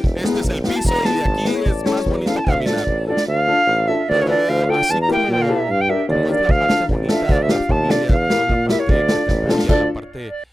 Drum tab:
CC |--------|--------|--------|--------|
SD |o-oo-oo-|o-o--oo-|--ooo-o-|--oo---o|
BD |o---o---|o---o---|o---o---|o---o---|

CC |--------|--------|--------|--------|
SD |--------|--------|--------|--------|
BD |--------|--------|--------|--------|

CC |--------|--------|--------|--------|
SD |--o---oo|--o---oo|--o---o-|--o-o-oo|
BD |o---o---|o---o---|o---o---|o---o---|

CC |x-------|
SD |--------|
BD |o-------|